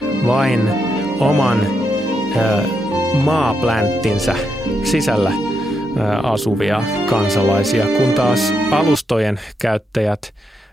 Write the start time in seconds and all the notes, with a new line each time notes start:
Already playing: G2 G3 A3 D4 C5 G5
0.12 G3 D#4 C5
0.27 D#4 C5
0.41 C4
0.50 G3
0.54 D#4
0.68 F3 D#4 A4 F5
0.82 C4
0.87 G3
0.97 D4 A#4
1.06 D#4 C5
1.24 G2 C4 C5 D#5
1.43 G3
1.53 A#4 C5
1.62 A3
1.67 C4
1.79 G3 C4 C5
1.94 D#4
1.98 C5
2.08 C4 A#4
2.16 G3
2.21 D#4
2.35 F3 C4 C5 G5
2.49 G3 C4
2.64 A#4
2.72 C5
2.77 D#4
2.91 F2 C4 F4 C5 A5
3.09 C3
3.20 A4 F5
3.28 D3
3.34 F4
3.47 C3 C5 F5
3.63 A4 C5
3.76 F4 C5 F5
3.85 C3
3.92 A4
4.06 A#2 C4 A4 D5
4.21 C3 F4
4.36 C5
4.45 C5
4.51 A4
4.65 G2 A#3 G4 A#4
4.87 D3
4.98 G5
5.08 D#3
5.13 G4
5.28 D3 G5
5.44 A#4
5.49 G4
5.59 G4
5.70 D3
5.75 A#4
5.90 C3
6.05 G4
6.12 D3
6.31 G4
6.35 A#4
6.50 G2 D3 G4
6.65 G5
6.79 D4 D5 A5
6.93 F4 G4 F5
7.07 G3 D#4 G4 D#5 A5
7.22 D4 D5 G5
7.36 A3 C4 G4 C5
7.51 D5
7.65 A3 D4 G4 D5
7.79 G4
7.92 F3 A3
8.08 G5
8.22 G2 G3 D#4 G4 D#5
8.37 G5
8.51 A3 D4 A5
8.66 G4
8.79 G3 D4 G4 D5 A5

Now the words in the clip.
vain oman maaplänttinsä sisällä asuvia kansalaisia, kun taas alustojen käyttäjät–